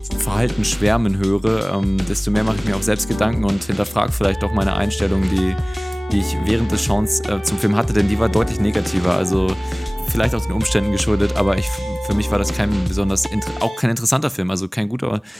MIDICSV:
0, 0, Header, 1, 6, 480
1, 0, Start_track
1, 0, Key_signature, -2, "minor"
1, 0, Tempo, 750000
1, 793, Time_signature, 4, 2, 24, 8
1, 8838, End_track
2, 0, Start_track
2, 0, Title_t, "Synth texture"
2, 0, Program_c, 0, 99
2, 2715, Note_on_c, 0, 81, 79
2, 8838, Note_off_c, 0, 81, 0
2, 8838, End_track
3, 0, Start_track
3, 0, Title_t, "Clean electric guitar"
3, 0, Program_c, 1, 27
3, 2720, Note_on_c, 1, 69, 89
3, 3441, Note_off_c, 1, 69, 0
3, 3443, Note_on_c, 1, 66, 81
3, 3662, Note_off_c, 1, 66, 0
3, 3691, Note_on_c, 1, 66, 80
3, 3906, Note_off_c, 1, 66, 0
3, 3928, Note_on_c, 1, 69, 93
3, 4434, Note_off_c, 1, 69, 0
3, 4434, Note_on_c, 1, 67, 93
3, 4640, Note_off_c, 1, 67, 0
3, 4642, Note_on_c, 1, 67, 99
3, 5092, Note_off_c, 1, 67, 0
3, 5125, Note_on_c, 1, 66, 90
3, 5600, Note_off_c, 1, 66, 0
3, 5603, Note_on_c, 1, 67, 89
3, 6083, Note_off_c, 1, 67, 0
3, 6086, Note_on_c, 1, 69, 94
3, 6435, Note_off_c, 1, 69, 0
3, 6561, Note_on_c, 1, 70, 109
3, 6794, Note_off_c, 1, 70, 0
3, 6796, Note_on_c, 1, 72, 110
3, 7275, Note_off_c, 1, 72, 0
3, 7282, Note_on_c, 1, 72, 99
3, 8212, Note_off_c, 1, 72, 0
3, 8484, Note_on_c, 1, 69, 110
3, 8838, Note_off_c, 1, 69, 0
3, 8838, End_track
4, 0, Start_track
4, 0, Title_t, "Felt piano"
4, 0, Program_c, 2, 0
4, 0, Note_on_c, 2, 67, 95
4, 62, Note_on_c, 2, 55, 72
4, 66, Note_off_c, 2, 67, 0
4, 72, Note_on_c, 2, 58, 62
4, 83, Note_on_c, 2, 62, 60
4, 93, Note_on_c, 2, 67, 81
4, 415, Note_off_c, 2, 55, 0
4, 420, Note_off_c, 2, 58, 0
4, 425, Note_off_c, 2, 62, 0
4, 430, Note_off_c, 2, 67, 0
4, 1497, Note_on_c, 2, 55, 82
4, 1508, Note_on_c, 2, 58, 81
4, 1519, Note_on_c, 2, 62, 80
4, 1527, Note_on_c, 2, 67, 95
4, 1965, Note_off_c, 2, 55, 0
4, 1971, Note_off_c, 2, 58, 0
4, 1976, Note_off_c, 2, 62, 0
4, 1977, Note_on_c, 2, 55, 81
4, 1980, Note_off_c, 2, 67, 0
4, 1985, Note_on_c, 2, 58, 72
4, 1997, Note_on_c, 2, 62, 73
4, 2006, Note_on_c, 2, 67, 88
4, 2150, Note_off_c, 2, 55, 0
4, 2155, Note_off_c, 2, 58, 0
4, 2160, Note_off_c, 2, 62, 0
4, 2165, Note_off_c, 2, 67, 0
4, 3898, Note_on_c, 2, 57, 67
4, 3908, Note_on_c, 2, 60, 62
4, 3919, Note_on_c, 2, 62, 64
4, 3929, Note_on_c, 2, 66, 73
4, 4253, Note_off_c, 2, 57, 0
4, 4258, Note_off_c, 2, 60, 0
4, 4263, Note_off_c, 2, 62, 0
4, 4268, Note_off_c, 2, 66, 0
4, 4276, Note_on_c, 2, 57, 86
4, 4284, Note_on_c, 2, 60, 82
4, 4295, Note_on_c, 2, 62, 76
4, 4306, Note_on_c, 2, 69, 96
4, 4362, Note_off_c, 2, 57, 0
4, 4366, Note_off_c, 2, 60, 0
4, 4372, Note_off_c, 2, 62, 0
4, 4377, Note_off_c, 2, 69, 0
4, 5322, Note_on_c, 2, 57, 86
4, 5343, Note_on_c, 2, 60, 81
4, 5363, Note_on_c, 2, 62, 80
4, 5383, Note_on_c, 2, 78, 101
4, 6525, Note_off_c, 2, 57, 0
4, 6536, Note_off_c, 2, 60, 0
4, 6546, Note_off_c, 2, 62, 0
4, 6556, Note_off_c, 2, 78, 0
4, 7739, Note_on_c, 2, 58, 74
4, 7750, Note_on_c, 2, 62, 66
4, 7761, Note_on_c, 2, 63, 65
4, 7770, Note_on_c, 2, 67, 81
4, 8093, Note_off_c, 2, 58, 0
4, 8099, Note_off_c, 2, 62, 0
4, 8104, Note_off_c, 2, 63, 0
4, 8109, Note_off_c, 2, 67, 0
4, 8838, End_track
5, 0, Start_track
5, 0, Title_t, "808-style bass"
5, 0, Program_c, 3, 38
5, 74, Note_on_c, 3, 31, 100
5, 1014, Note_off_c, 3, 31, 0
5, 1271, Note_on_c, 3, 31, 88
5, 1989, Note_on_c, 3, 38, 100
5, 1999, Note_off_c, 3, 31, 0
5, 2692, Note_off_c, 3, 38, 0
5, 2712, Note_on_c, 3, 38, 96
5, 3173, Note_off_c, 3, 38, 0
5, 3192, Note_on_c, 3, 38, 84
5, 3893, Note_off_c, 3, 38, 0
5, 3915, Note_on_c, 3, 38, 104
5, 4855, Note_off_c, 3, 38, 0
5, 5113, Note_on_c, 3, 38, 89
5, 5814, Note_off_c, 3, 38, 0
5, 5972, Note_on_c, 3, 36, 80
5, 6293, Note_off_c, 3, 36, 0
5, 6310, Note_on_c, 3, 26, 84
5, 6436, Note_off_c, 3, 26, 0
5, 6548, Note_on_c, 3, 36, 93
5, 7012, Note_off_c, 3, 36, 0
5, 7033, Note_on_c, 3, 36, 85
5, 7734, Note_off_c, 3, 36, 0
5, 7752, Note_on_c, 3, 36, 107
5, 8694, Note_off_c, 3, 36, 0
5, 8838, End_track
6, 0, Start_track
6, 0, Title_t, "Drums"
6, 71, Note_on_c, 9, 42, 65
6, 76, Note_on_c, 9, 82, 81
6, 79, Note_on_c, 9, 81, 73
6, 135, Note_off_c, 9, 42, 0
6, 140, Note_off_c, 9, 82, 0
6, 143, Note_off_c, 9, 81, 0
6, 216, Note_on_c, 9, 82, 38
6, 280, Note_off_c, 9, 82, 0
6, 312, Note_on_c, 9, 42, 83
6, 314, Note_on_c, 9, 82, 51
6, 320, Note_on_c, 9, 38, 100
6, 376, Note_off_c, 9, 42, 0
6, 378, Note_off_c, 9, 82, 0
6, 384, Note_off_c, 9, 38, 0
6, 460, Note_on_c, 9, 82, 38
6, 461, Note_on_c, 9, 38, 39
6, 524, Note_off_c, 9, 82, 0
6, 525, Note_off_c, 9, 38, 0
6, 549, Note_on_c, 9, 42, 63
6, 551, Note_on_c, 9, 36, 85
6, 552, Note_on_c, 9, 82, 98
6, 613, Note_off_c, 9, 42, 0
6, 615, Note_off_c, 9, 36, 0
6, 616, Note_off_c, 9, 82, 0
6, 695, Note_on_c, 9, 82, 41
6, 759, Note_off_c, 9, 82, 0
6, 791, Note_on_c, 9, 42, 80
6, 792, Note_on_c, 9, 82, 48
6, 855, Note_off_c, 9, 42, 0
6, 856, Note_off_c, 9, 82, 0
6, 939, Note_on_c, 9, 38, 49
6, 1003, Note_off_c, 9, 38, 0
6, 1030, Note_on_c, 9, 42, 59
6, 1035, Note_on_c, 9, 82, 89
6, 1036, Note_on_c, 9, 81, 77
6, 1094, Note_off_c, 9, 42, 0
6, 1099, Note_off_c, 9, 82, 0
6, 1100, Note_off_c, 9, 81, 0
6, 1172, Note_on_c, 9, 36, 84
6, 1183, Note_on_c, 9, 82, 39
6, 1236, Note_off_c, 9, 36, 0
6, 1247, Note_off_c, 9, 82, 0
6, 1271, Note_on_c, 9, 42, 83
6, 1277, Note_on_c, 9, 82, 53
6, 1278, Note_on_c, 9, 38, 109
6, 1335, Note_off_c, 9, 42, 0
6, 1341, Note_off_c, 9, 82, 0
6, 1342, Note_off_c, 9, 38, 0
6, 1414, Note_on_c, 9, 82, 35
6, 1478, Note_off_c, 9, 82, 0
6, 1510, Note_on_c, 9, 42, 65
6, 1518, Note_on_c, 9, 38, 84
6, 1518, Note_on_c, 9, 82, 80
6, 1519, Note_on_c, 9, 81, 64
6, 1574, Note_off_c, 9, 42, 0
6, 1579, Note_on_c, 9, 42, 66
6, 1582, Note_off_c, 9, 38, 0
6, 1582, Note_off_c, 9, 82, 0
6, 1583, Note_off_c, 9, 81, 0
6, 1586, Note_on_c, 9, 38, 79
6, 1643, Note_off_c, 9, 42, 0
6, 1648, Note_on_c, 9, 42, 59
6, 1650, Note_off_c, 9, 38, 0
6, 1655, Note_on_c, 9, 38, 77
6, 1655, Note_on_c, 9, 82, 36
6, 1702, Note_off_c, 9, 42, 0
6, 1702, Note_on_c, 9, 42, 63
6, 1709, Note_off_c, 9, 38, 0
6, 1709, Note_on_c, 9, 38, 84
6, 1719, Note_off_c, 9, 82, 0
6, 1750, Note_off_c, 9, 42, 0
6, 1750, Note_on_c, 9, 42, 78
6, 1756, Note_on_c, 9, 82, 49
6, 1773, Note_off_c, 9, 38, 0
6, 1814, Note_off_c, 9, 42, 0
6, 1820, Note_off_c, 9, 82, 0
6, 1894, Note_on_c, 9, 42, 41
6, 1958, Note_off_c, 9, 42, 0
6, 1991, Note_on_c, 9, 42, 63
6, 1997, Note_on_c, 9, 82, 91
6, 2055, Note_off_c, 9, 42, 0
6, 2061, Note_off_c, 9, 82, 0
6, 2131, Note_on_c, 9, 36, 92
6, 2142, Note_on_c, 9, 82, 35
6, 2195, Note_off_c, 9, 36, 0
6, 2206, Note_off_c, 9, 82, 0
6, 2231, Note_on_c, 9, 42, 79
6, 2233, Note_on_c, 9, 82, 53
6, 2238, Note_on_c, 9, 38, 101
6, 2295, Note_off_c, 9, 42, 0
6, 2297, Note_off_c, 9, 82, 0
6, 2302, Note_off_c, 9, 38, 0
6, 2371, Note_on_c, 9, 82, 34
6, 2380, Note_on_c, 9, 38, 60
6, 2435, Note_off_c, 9, 82, 0
6, 2444, Note_off_c, 9, 38, 0
6, 2466, Note_on_c, 9, 82, 95
6, 2471, Note_on_c, 9, 42, 65
6, 2530, Note_off_c, 9, 82, 0
6, 2535, Note_off_c, 9, 42, 0
6, 2611, Note_on_c, 9, 82, 35
6, 2612, Note_on_c, 9, 36, 91
6, 2675, Note_off_c, 9, 82, 0
6, 2676, Note_off_c, 9, 36, 0
6, 2710, Note_on_c, 9, 82, 44
6, 2711, Note_on_c, 9, 36, 96
6, 2713, Note_on_c, 9, 42, 86
6, 2774, Note_off_c, 9, 82, 0
6, 2775, Note_off_c, 9, 36, 0
6, 2777, Note_off_c, 9, 42, 0
6, 2951, Note_on_c, 9, 36, 83
6, 2953, Note_on_c, 9, 82, 95
6, 2955, Note_on_c, 9, 42, 62
6, 2960, Note_on_c, 9, 81, 70
6, 3015, Note_off_c, 9, 36, 0
6, 3017, Note_off_c, 9, 82, 0
6, 3019, Note_off_c, 9, 42, 0
6, 3024, Note_off_c, 9, 81, 0
6, 3092, Note_on_c, 9, 82, 38
6, 3156, Note_off_c, 9, 82, 0
6, 3193, Note_on_c, 9, 42, 80
6, 3197, Note_on_c, 9, 82, 50
6, 3201, Note_on_c, 9, 38, 104
6, 3257, Note_off_c, 9, 42, 0
6, 3261, Note_off_c, 9, 82, 0
6, 3265, Note_off_c, 9, 38, 0
6, 3336, Note_on_c, 9, 82, 32
6, 3344, Note_on_c, 9, 38, 39
6, 3400, Note_off_c, 9, 82, 0
6, 3408, Note_off_c, 9, 38, 0
6, 3430, Note_on_c, 9, 81, 61
6, 3434, Note_on_c, 9, 42, 61
6, 3434, Note_on_c, 9, 82, 91
6, 3494, Note_off_c, 9, 81, 0
6, 3498, Note_off_c, 9, 42, 0
6, 3498, Note_off_c, 9, 82, 0
6, 3573, Note_on_c, 9, 36, 93
6, 3577, Note_on_c, 9, 82, 35
6, 3637, Note_off_c, 9, 36, 0
6, 3641, Note_off_c, 9, 82, 0
6, 3675, Note_on_c, 9, 46, 71
6, 3678, Note_on_c, 9, 82, 54
6, 3739, Note_off_c, 9, 46, 0
6, 3742, Note_off_c, 9, 82, 0
6, 3910, Note_on_c, 9, 81, 64
6, 3912, Note_on_c, 9, 42, 64
6, 3916, Note_on_c, 9, 82, 83
6, 3974, Note_off_c, 9, 81, 0
6, 3976, Note_off_c, 9, 42, 0
6, 3980, Note_off_c, 9, 82, 0
6, 4049, Note_on_c, 9, 82, 38
6, 4113, Note_off_c, 9, 82, 0
6, 4152, Note_on_c, 9, 42, 80
6, 4155, Note_on_c, 9, 82, 44
6, 4159, Note_on_c, 9, 38, 108
6, 4216, Note_off_c, 9, 42, 0
6, 4219, Note_off_c, 9, 82, 0
6, 4223, Note_off_c, 9, 38, 0
6, 4296, Note_on_c, 9, 82, 36
6, 4301, Note_on_c, 9, 38, 40
6, 4360, Note_off_c, 9, 82, 0
6, 4365, Note_off_c, 9, 38, 0
6, 4391, Note_on_c, 9, 36, 89
6, 4392, Note_on_c, 9, 82, 85
6, 4393, Note_on_c, 9, 42, 60
6, 4455, Note_off_c, 9, 36, 0
6, 4456, Note_off_c, 9, 82, 0
6, 4457, Note_off_c, 9, 42, 0
6, 4537, Note_on_c, 9, 82, 37
6, 4601, Note_off_c, 9, 82, 0
6, 4629, Note_on_c, 9, 82, 46
6, 4632, Note_on_c, 9, 42, 81
6, 4693, Note_off_c, 9, 82, 0
6, 4696, Note_off_c, 9, 42, 0
6, 4783, Note_on_c, 9, 38, 49
6, 4847, Note_off_c, 9, 38, 0
6, 4872, Note_on_c, 9, 82, 81
6, 4875, Note_on_c, 9, 42, 58
6, 4878, Note_on_c, 9, 81, 64
6, 4936, Note_off_c, 9, 82, 0
6, 4939, Note_off_c, 9, 42, 0
6, 4942, Note_off_c, 9, 81, 0
6, 5012, Note_on_c, 9, 82, 33
6, 5014, Note_on_c, 9, 36, 95
6, 5076, Note_off_c, 9, 82, 0
6, 5078, Note_off_c, 9, 36, 0
6, 5114, Note_on_c, 9, 42, 82
6, 5115, Note_on_c, 9, 82, 46
6, 5122, Note_on_c, 9, 38, 109
6, 5178, Note_off_c, 9, 42, 0
6, 5179, Note_off_c, 9, 82, 0
6, 5186, Note_off_c, 9, 38, 0
6, 5255, Note_on_c, 9, 82, 33
6, 5319, Note_off_c, 9, 82, 0
6, 5348, Note_on_c, 9, 82, 85
6, 5351, Note_on_c, 9, 36, 91
6, 5352, Note_on_c, 9, 42, 63
6, 5412, Note_off_c, 9, 82, 0
6, 5415, Note_off_c, 9, 36, 0
6, 5416, Note_off_c, 9, 42, 0
6, 5495, Note_on_c, 9, 82, 37
6, 5559, Note_off_c, 9, 82, 0
6, 5592, Note_on_c, 9, 42, 62
6, 5593, Note_on_c, 9, 82, 51
6, 5599, Note_on_c, 9, 38, 82
6, 5656, Note_off_c, 9, 42, 0
6, 5657, Note_off_c, 9, 82, 0
6, 5662, Note_on_c, 9, 42, 64
6, 5663, Note_off_c, 9, 38, 0
6, 5670, Note_on_c, 9, 38, 81
6, 5726, Note_off_c, 9, 42, 0
6, 5733, Note_on_c, 9, 42, 65
6, 5734, Note_off_c, 9, 38, 0
6, 5741, Note_on_c, 9, 38, 81
6, 5782, Note_off_c, 9, 42, 0
6, 5782, Note_on_c, 9, 42, 62
6, 5790, Note_off_c, 9, 38, 0
6, 5790, Note_on_c, 9, 38, 82
6, 5830, Note_off_c, 9, 42, 0
6, 5830, Note_on_c, 9, 42, 65
6, 5834, Note_on_c, 9, 82, 80
6, 5854, Note_off_c, 9, 38, 0
6, 5894, Note_off_c, 9, 42, 0
6, 5898, Note_off_c, 9, 82, 0
6, 5971, Note_on_c, 9, 36, 94
6, 5978, Note_on_c, 9, 82, 32
6, 6035, Note_off_c, 9, 36, 0
6, 6042, Note_off_c, 9, 82, 0
6, 6070, Note_on_c, 9, 42, 86
6, 6074, Note_on_c, 9, 82, 50
6, 6078, Note_on_c, 9, 38, 102
6, 6134, Note_off_c, 9, 42, 0
6, 6138, Note_off_c, 9, 82, 0
6, 6142, Note_off_c, 9, 38, 0
6, 6214, Note_on_c, 9, 82, 31
6, 6220, Note_on_c, 9, 38, 63
6, 6278, Note_off_c, 9, 82, 0
6, 6284, Note_off_c, 9, 38, 0
6, 6310, Note_on_c, 9, 42, 63
6, 6312, Note_on_c, 9, 82, 82
6, 6374, Note_off_c, 9, 42, 0
6, 6376, Note_off_c, 9, 82, 0
6, 6451, Note_on_c, 9, 36, 93
6, 6458, Note_on_c, 9, 82, 34
6, 6515, Note_off_c, 9, 36, 0
6, 6522, Note_off_c, 9, 82, 0
6, 6550, Note_on_c, 9, 36, 101
6, 6550, Note_on_c, 9, 42, 88
6, 6554, Note_on_c, 9, 82, 49
6, 6614, Note_off_c, 9, 36, 0
6, 6614, Note_off_c, 9, 42, 0
6, 6618, Note_off_c, 9, 82, 0
6, 6788, Note_on_c, 9, 81, 78
6, 6788, Note_on_c, 9, 82, 80
6, 6789, Note_on_c, 9, 36, 86
6, 6789, Note_on_c, 9, 42, 60
6, 6852, Note_off_c, 9, 81, 0
6, 6852, Note_off_c, 9, 82, 0
6, 6853, Note_off_c, 9, 36, 0
6, 6853, Note_off_c, 9, 42, 0
6, 6931, Note_on_c, 9, 82, 33
6, 6995, Note_off_c, 9, 82, 0
6, 7029, Note_on_c, 9, 82, 51
6, 7030, Note_on_c, 9, 42, 87
6, 7037, Note_on_c, 9, 38, 112
6, 7093, Note_off_c, 9, 82, 0
6, 7094, Note_off_c, 9, 42, 0
6, 7101, Note_off_c, 9, 38, 0
6, 7171, Note_on_c, 9, 82, 32
6, 7179, Note_on_c, 9, 38, 41
6, 7235, Note_off_c, 9, 82, 0
6, 7243, Note_off_c, 9, 38, 0
6, 7268, Note_on_c, 9, 81, 65
6, 7269, Note_on_c, 9, 42, 64
6, 7275, Note_on_c, 9, 82, 82
6, 7332, Note_off_c, 9, 81, 0
6, 7333, Note_off_c, 9, 42, 0
6, 7339, Note_off_c, 9, 82, 0
6, 7407, Note_on_c, 9, 82, 36
6, 7410, Note_on_c, 9, 36, 92
6, 7471, Note_off_c, 9, 82, 0
6, 7474, Note_off_c, 9, 36, 0
6, 7509, Note_on_c, 9, 46, 76
6, 7516, Note_on_c, 9, 82, 50
6, 7573, Note_off_c, 9, 46, 0
6, 7580, Note_off_c, 9, 82, 0
6, 7750, Note_on_c, 9, 81, 70
6, 7751, Note_on_c, 9, 82, 81
6, 7752, Note_on_c, 9, 42, 66
6, 7814, Note_off_c, 9, 81, 0
6, 7815, Note_off_c, 9, 82, 0
6, 7816, Note_off_c, 9, 42, 0
6, 7887, Note_on_c, 9, 82, 37
6, 7951, Note_off_c, 9, 82, 0
6, 7989, Note_on_c, 9, 42, 84
6, 7991, Note_on_c, 9, 82, 49
6, 7997, Note_on_c, 9, 38, 113
6, 8053, Note_off_c, 9, 42, 0
6, 8055, Note_off_c, 9, 82, 0
6, 8061, Note_off_c, 9, 38, 0
6, 8128, Note_on_c, 9, 82, 33
6, 8140, Note_on_c, 9, 38, 41
6, 8192, Note_off_c, 9, 82, 0
6, 8204, Note_off_c, 9, 38, 0
6, 8230, Note_on_c, 9, 36, 97
6, 8232, Note_on_c, 9, 42, 63
6, 8233, Note_on_c, 9, 82, 79
6, 8294, Note_off_c, 9, 36, 0
6, 8296, Note_off_c, 9, 42, 0
6, 8297, Note_off_c, 9, 82, 0
6, 8376, Note_on_c, 9, 82, 38
6, 8440, Note_off_c, 9, 82, 0
6, 8466, Note_on_c, 9, 82, 45
6, 8473, Note_on_c, 9, 42, 78
6, 8530, Note_off_c, 9, 82, 0
6, 8537, Note_off_c, 9, 42, 0
6, 8620, Note_on_c, 9, 38, 51
6, 8684, Note_off_c, 9, 38, 0
6, 8706, Note_on_c, 9, 81, 72
6, 8710, Note_on_c, 9, 42, 60
6, 8711, Note_on_c, 9, 82, 78
6, 8770, Note_off_c, 9, 81, 0
6, 8774, Note_off_c, 9, 42, 0
6, 8775, Note_off_c, 9, 82, 0
6, 8838, End_track
0, 0, End_of_file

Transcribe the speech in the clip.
Verhalten schwärmen höre, ähm, desto mehr mache ich mir auch selbst Gedanken und hinterfrage vielleicht auch meine Einstellung, die, die ich während des Schauens äh, zum Film hatte, denn die war deutlich negativer. Also vielleicht auch den Umständen geschuldet, aber ich, für mich war das kein besonders, auch kein interessanter Film, also kein guter